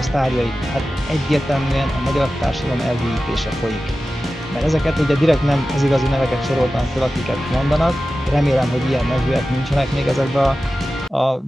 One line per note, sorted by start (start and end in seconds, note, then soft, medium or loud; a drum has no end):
0.06 0.25 G#4 medium
0.06 0.24 C5 medium
0.06 0.25 F5 medium
0.06 muted overdriven electric guitar stroke medium
0.06 muted picked electric bass stroke soft
0.06 kick loud
0.24 0.60 G#1 loud
0.24 0.61 G#2 medium
0.24 0.62 G#3 loud
0.24 0.59 G#4 medium
0.24 0.59 C5 medium
0.24 0.59 F5 medium
0.24 crash medium
0.61 0.80 D#2 loud
0.61 0.80 D#3 medium
0.61 0.80 D#4 loud
0.61 0.95 G#4 medium
0.61 0.95 C5 medium
0.61 0.95 F5 loud
0.61 snare medium
0.79 0.98 F1 loud
0.79 0.97 F2 medium
0.79 0.98 F3 loud
0.79 floor tom loud
0.97 1.15 F1 medium
0.97 1.15 F2 loud
0.97 1.16 C3 loud
0.97 1.16 F3 loud
0.97 1.33 F5 loud
0.97 kick loud
0.97 crash loud
1.01 1.33 G#4 loud
1.01 1.33 C5 loud
1.15 1.33 F1 medium
1.15 1.34 F2 medium
1.15 1.35 C3 medium
1.15 1.35 F3 medium
1.15 ride medium
1.33 1.68 F1 medium
1.33 1.52 F2 medium
1.33 1.53 C3 medium
1.33 1.54 F3 loud
1.33 1.68 G#4 medium
1.33 1.68 C5 medium
1.33 1.68 F5 loud
1.33 snare loud
1.33 ride loud
1.52 1.69 F2 medium
1.52 1.72 C3 medium
1.52 1.72 F3 medium
1.52 1.71 C5 medium
1.52 1.72 F5 medium
1.52 ride medium
1.70 1.88 C2 medium
1.70 1.87 F2 loud
1.70 1.88 C3 loud
1.70 1.89 F3 loud
1.70 2.04 G#4 medium
1.70 1.90 A#4 medium
1.70 2.04 C5 medium
1.70 1.90 D#5 medium
1.70 2.05 F5 medium
1.70 kick loud
1.70 ride loud
1.88 2.06 C2 medium
1.88 2.05 F2 medium
1.88 2.06 C3 loud
1.88 2.07 F3 medium
1.88 2.25 C5 medium
1.88 kick medium
1.88 ride medium
2.06 2.25 F1 loud
2.06 2.24 F2 medium
2.06 2.25 C3 medium
2.06 2.25 F3 medium
2.06 2.40 G#4 medium
2.06 2.40 C5 medium
2.06 2.40 F5 medium
2.06 snare loud
2.06 ride loud
2.25 2.43 F2 medium
2.25 2.42 C3 medium
2.25 2.43 F3 medium
2.25 ride medium
2.42 2.61 D#2 loud
2.42 2.59 D#3 loud
2.42 2.61 A#3 loud
2.42 2.61 D#4 loud
2.42 2.76 G4 loud
2.42 2.77 A#4 loud
2.42 2.77 D#5 loud
2.42 kick loud
2.42 ride loud
2.60 2.79 D#2 medium
2.60 2.79 D#3 medium
2.60 2.81 A#3 medium
2.60 2.81 D#4 loud
2.60 ride medium
2.80 2.98 D#2 medium
2.80 2.98 D#3 loud
2.80 2.99 A#3 loud
2.80 3.00 D#4 loud
2.80 3.14 G4 medium
2.80 3.14 A#4 medium
2.80 3.15 D#5 loud
2.80 snare loud
2.80 ride loud
2.99 3.16 D#2 loud
2.99 3.14 D#3 medium
2.99 3.16 A#3 medium
2.99 3.16 D#4 medium
2.99 3.18 C5 medium
2.99 3.18 F5 medium
2.99 ride medium
3.15 3.34 D#2 loud
3.15 3.34 D#3 medium
3.15 3.35 A#3 loud
3.15 3.35 D#4 loud
3.15 3.49 G4 medium
3.15 3.48 A#4 medium
3.15 3.35 A#4 medium
3.15 3.50 D#5 medium
3.15 3.36 D#5 medium
3.15 kick loud
3.15 ride loud
3.35 3.51 D#3 medium
3.35 3.52 D#3 medium
3.35 3.53 A#3 medium
3.35 3.53 D#4 loud
3.35 3.72 G4 loud
3.35 kick medium
3.35 ride medium
3.50 3.87 G#1 loud
3.50 3.69 D#3 medium
3.50 3.70 A#3 medium
3.50 3.85 G4 medium
3.50 3.85 A#4 medium
3.50 3.85 D#5 medium
3.50 snare loud
3.50 ride loud
3.54 3.70 D#4 loud
3.70 3.88 D#3 medium
3.70 3.88 A#3 medium
3.70 3.89 D#4 medium
3.70 ride medium
3.87 4.06 A#1 medium
3.87 4.05 A#2 medium
3.87 4.07 F3 loud
3.87 4.07 A#3 loud
3.87 4.22 F4 loud
3.87 4.22 A#4 loud
3.87 4.22 C#5 loud
3.87 kick loud
3.87 crash loud
4.06 4.24 A#1 loud
4.06 4.25 A#2 medium
4.06 4.26 F3 medium
4.06 4.27 A#3 loud
4.06 ride medium
4.24 4.59 A#1 medium
4.24 4.42 A#2 medium
4.24 4.43 F3 loud
4.24 4.44 A#3 loud
4.24 4.58 F4 loud
4.24 4.58 A#4 medium
4.24 4.58 C#5 loud
4.24 snare loud
4.24 ride loud
4.42 4.59 A#2 medium
4.42 4.61 F3 medium
4.42 4.61 A#3 loud
4.42 ride medium
4.52 snare soft
4.59 4.79 F2 medium
4.59 4.78 A#2 loud
4.59 4.80 F3 loud
4.59 4.80 A#3 loud
4.59 4.94 F4 medium
4.59 4.94 A#4 medium
4.59 4.94 C#5 medium
4.59 kick loud
4.59 ride medium
4.79 4.97 F1 medium
4.79 4.97 A#2 medium
4.79 4.99 F3 loud
4.79 4.99 A#3 medium
4.79 5.15 F5 medium
4.79 kick medium
4.79 ride medium
4.97 5.14 A#1 loud
4.97 5.14 A#2 medium
4.97 5.16 F3 medium
4.97 5.16 A#3 medium
4.97 5.32 F4 medium
4.97 5.32 A#4 medium
4.97 5.32 C#5 medium
4.97 snare loud
4.97 ride loud
5.15 5.33 A#1 medium
5.15 5.31 A#2 medium
5.15 5.33 F3 medium
5.15 5.33 A#3 medium
5.15 5.52 D#5 loud
5.15 ride medium
5.32 5.52 A#1 loud
5.32 5.50 A#2 loud
5.32 5.51 F3 loud
5.32 5.51 A#3 loud
5.32 kick loud
5.32 ride loud
5.36 5.69 F4 medium
5.36 5.69 A#4 medium
5.36 5.70 D#5 loud
5.51 5.70 A#1 medium
5.51 5.68 A#2 medium
5.51 5.69 F3 medium
5.51 5.69 A#3 medium
5.51 5.73 A#4 loud
5.51 ride medium
5.69 5.88 A#1 medium
5.69 5.87 A#2 medium
5.69 5.89 F3 medium
5.69 5.89 A#3 loud
5.69 6.05 F4 medium
5.69 6.08 G#4 medium
5.69 6.05 A#4 medium
5.69 6.05 C#5 medium
5.69 snare loud
5.69 ride loud
5.88 6.06 A#1 loud
5.88 6.05 A#2 medium
5.88 6.06 F3 medium
5.88 6.07 A#3 medium
5.88 ride medium
6.05 6.24 A#1 medium
6.05 6.24 A#2 loud
6.05 6.25 F3 loud
6.05 6.26 A#3 loud
6.05 6.41 F4 medium
6.05 6.44 F4 medium
6.05 6.41 A#4 medium
6.05 6.41 C#5 medium
6.05 kick loud
6.05 ride loud
6.25 6.42 A#2 medium
6.25 6.43 A#2 medium
6.25 6.44 F3 loud
6.25 6.45 A#3 loud
6.25 ride medium
6.44 6.78 E1 medium
6.44 6.62 A#2 medium
6.44 6.62 F3 medium
6.44 6.64 A#3 medium
6.44 6.81 F4 medium
6.44 6.79 F4 medium
6.44 6.79 A#4 medium
6.44 6.79 C#5 medium
6.44 snare medium
6.61 6.80 A#2 medium
6.61 6.80 F3 medium
6.61 floor tom medium
6.65 6.81 A#3 medium
6.79 6.97 F1 loud
6.79 6.97 F2 medium
6.79 6.98 C3 loud
6.79 6.99 F3 loud
6.79 7.14 F4 medium
6.79 7.15 G#4 medium
6.79 7.15 C5 loud
6.79 kick loud
6.79 crash loud
6.98 7.17 F1 medium
6.98 7.14 F2 medium
6.98 7.15 C3 medium
6.98 7.16 F3 medium
6.98 ride medium
7.16 7.52 F1 medium
7.16 7.34 F2 medium
7.16 7.35 C3 loud
7.16 7.35 F3 loud
7.16 7.51 F4 medium
7.16 7.52 G#4 medium
7.16 7.52 C5 loud
7.16 snare loud
7.16 ride loud
7.35 7.51 F2 medium
7.35 7.52 C3 medium
7.35 7.53 F3 medium
7.35 7.53 C5 medium
7.35 7.54 F5 medium
7.35 ride medium
7.45 snare soft
7.52 7.71 C2 loud
7.52 7.69 F2 loud
7.52 7.70 C3 loud
7.52 7.72 F3 loud
7.52 7.87 F4 medium
7.52 7.87 G#4 medium
7.52 7.72 A#4 medium
7.52 7.87 C5 medium
7.52 7.72 D#5 medium
7.52 kick loud
7.52 ride loud
7.71 7.89 C2 medium
7.71 7.89 F2 medium
7.71 7.90 C3 medium
7.71 7.91 F3 medium
7.71 8.07 C5 medium
7.71 kick medium
7.71 ride medium
7.89 8.08 F1 loud
7.89 8.06 F2 medium
7.89 8.08 C3 medium
7.89 8.09 F3 medium
7.89 8.25 F4 medium
7.89 8.25 G#4 medium
7.89 snare loud
7.89 ride loud
7.94 8.26 C5 medium
8.08 8.26 C#2 medium
8.08 8.25 F2 medium
8.08 8.26 C3 medium
8.08 8.26 F3 loud
8.08 ride medium
8.26 8.44 D#2 loud
8.26 8.44 D#3 loud
8.26 8.46 A#3 loud
8.26 8.45 D#4 loud
8.26 8.59 D#4 loud
8.26 8.60 G4 loud
8.26 8.60 A#4 loud
8.26 kick loud
8.26 ride loud
8.45 8.63 D#2 medium
8.45 8.63 D#3 medium
8.45 8.65 A#3 medium
8.45 8.65 D#4 medium
8.45 ride medium
8.60 8.80 D#2 medium
8.60 8.81 D#3 medium
8.60 8.95 D#4 medium
8.60 8.96 G4 medium
8.60 8.96 A#4 loud
8.60 snare loud
8.60 ride loud
8.65 8.83 A#3 loud
8.65 8.83 D#4 loud
8.81 8.98 D#2 loud
8.81 8.99 D#3 medium
8.81 9.01 A#3 medium
8.81 9.00 D#4 loud
8.81 8.98 C5 medium
8.81 8.99 F5 medium
8.81 ride medium
8.90 snare soft
8.98 9.17 D#2 medium
8.98 9.17 D#3 medium
8.98 9.18 A#3 medium
8.98 9.33 D#4 medium
8.98 9.19 D#4 loud
8.98 9.33 G4 medium
8.98 9.32 A#4 medium
8.98 9.16 A#4 medium
8.98 9.18 D#5 medium
8.98 kick loud
8.98 ride loud
9.18 9.36 D#3 medium
9.18 9.35 D#3 medium
9.18 9.38 A#3 loud
9.18 9.38 D#4 loud
9.18 9.54 G4 medium
9.18 kick medium
9.18 ride medium
9.35 9.73 A1 loud
9.35 9.54 D#3 medium
9.35 9.55 A#3 medium
9.35 9.69 D#4 medium
9.35 9.55 D#4 medium
9.35 9.69 G4 medium
9.35 9.70 A#4 medium
9.35 snare loud
9.35 ride loud
9.54 9.72 D#3 medium
9.54 9.74 A#3 medium
9.54 9.73 D#4 medium
9.54 ride medium
9.64 snare soft
9.71 9.90 A#1 loud
9.71 9.89 A#2 loud
9.71 9.90 F3 loud
9.71 10.05 C#4 loud
9.71 10.05 F4 loud
9.71 10.06 A#4 loud
9.71 kick loud
9.71 crash loud
9.76 9.91 A#3 loud
9.90 10.08 A#1 medium
9.90 10.08 A#2 medium
9.90 10.08 F3 medium
9.90 10.11 A#3 loud
9.90 ride medium
10.07 10.25 A#2 medium
10.07 10.27 F3 medium
10.07 10.41 C#4 medium
10.07 10.42 F4 medium
10.07 10.42 A#4 loud
10.07 snare loud
10.07 ride loud
10.11 10.44 A#1 medium
10.11 10.28 A#3 loud
10.27 10.43 A#2 medium
10.27 10.43 F3 medium
10.27 10.45 A#3 medium
10.27 ride medium
10.44 10.63 F2 medium
10.44 10.62 A#2 medium
10.44 10.64 F3 loud
10.44 10.64 A#3 loud
10.44 10.79 C#4 medium
10.44 10.79 F4 medium
10.44 10.79 A#4 medium
10.44 kick loud
10.44 ride medium
10.63 10.81 F1 medium
10.63 10.81 A#2 medium
10.63 10.82 F3 medium
10.63 10.83 A#3 medium
10.63 11.01 F5 medium
10.63 kick medium
10.63 ride medium
10.81 11.00 A#1 loud
10.81 10.99 A#2 medium
10.81 10.99 F3 medium
10.81 11.01 A#3 medium
10.81 11.08 C#4 medium
10.81 11.08 F4 medium
10.81 11.08 A#4 medium
10.81 snare loud
10.81 ride medium
10.99 11.08 A#1 medium
10.99 11.08 A#2 medium
10.99 11.08 F3 medium
10.99 11.08 A#3 medium
10.99 ride medium
11.04 11.08 D#5 loud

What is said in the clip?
sztárjai. Hát egyértelműen a magyar társadalom elhűítése folyik. Mert ezeket ugye direkt nem az igazi neveket soroltam föl, akiket mondanak. Remélem, hogy ilyen nevűek nincsenek még ezekben a, a